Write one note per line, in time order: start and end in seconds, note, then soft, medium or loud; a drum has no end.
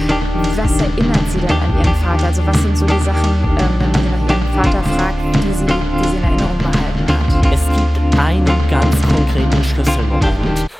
0.00 1.46 D#1 loud
0.00 10.68 D4 medium
0.09 1.46 D#3 medium
0.09 1.46 D4 medium
0.09 1.47 G4 medium
0.09 ride medium
0.44 ride medium
0.65 kick medium
0.79 snare medium
0.79 ride medium
1.01 snare medium
1.14 snare loud
1.14 ride medium
1.36 snare soft
1.49 3.56 D#2 medium
1.49 1.81 D#3 medium
1.49 1.81 D4 medium
1.49 1.82 G4 loud
1.49 ride medium
1.69 kick loud
1.84 2.85 D#3 medium
1.84 2.86 D4 medium
1.84 2.87 G4 medium
1.84 kick loud
1.84 ride medium
2.19 ride medium
2.53 snare loud
2.53 ride medium
2.88 4.25 D#3 medium
2.88 4.26 D4 medium
2.88 4.26 G4 loud
2.88 ride medium
3.24 ride medium
3.44 kick medium
3.59 4.61 A#1 medium
3.59 snare medium
3.59 ride medium
3.81 snare soft
3.94 snare loud
3.94 ride loud
4.29 4.60 D#3 medium
4.29 4.61 D4 medium
4.29 4.61 G4 loud
4.29 ride medium
4.63 7.05 D1 medium
4.63 5.65 D3 medium
4.63 5.65 C4 medium
4.63 5.66 F4 medium
4.63 kick loud
4.63 ride medium
4.86 snare soft
4.99 ride medium
5.34 snare loud
5.34 ride medium
5.68 7.04 D3 medium
5.68 7.05 C4 medium
5.68 7.05 F4 loud
5.68 ride medium
6.03 ride medium
6.24 kick loud
6.38 snare medium
6.38 ride medium
6.60 snare medium
6.73 snare loud
6.73 ride loud
6.95 snare soft
7.08 9.14 D2 medium
7.08 7.39 D3 medium
7.08 7.40 C4 medium
7.08 7.40 F4 loud
7.08 ride medium
7.28 kick loud
7.42 8.43 D3 medium
7.42 8.44 C4 medium
7.42 8.45 F4 medium
7.42 kick loud
7.42 ride medium
7.78 ride medium
8.12 snare loud
8.12 ride medium
8.47 9.83 D3 medium
8.47 9.84 C4 medium
8.47 9.85 F4 loud
8.47 ride medium
8.82 snare medium
8.82 ride medium
8.92 snare medium
8.92 ride medium
9.03 snare medium
9.03 ride medium
9.10 snare medium
9.10 ride medium
9.17 10.19 C2 medium
9.17 snare medium
9.17 ride medium
9.38 snare soft
9.52 snare loud
9.52 ride medium
9.87 10.18 D3 medium
9.87 10.19 C4 medium
9.87 10.19 F4 loud
9.87 ride medium
10.21 10.68 D#1 loud
10.21 10.68 D#3 medium
10.21 10.68 D4 medium
10.21 10.68 G4 medium
10.21 kick loud
10.21 ride medium
10.43 snare soft
10.57 ride medium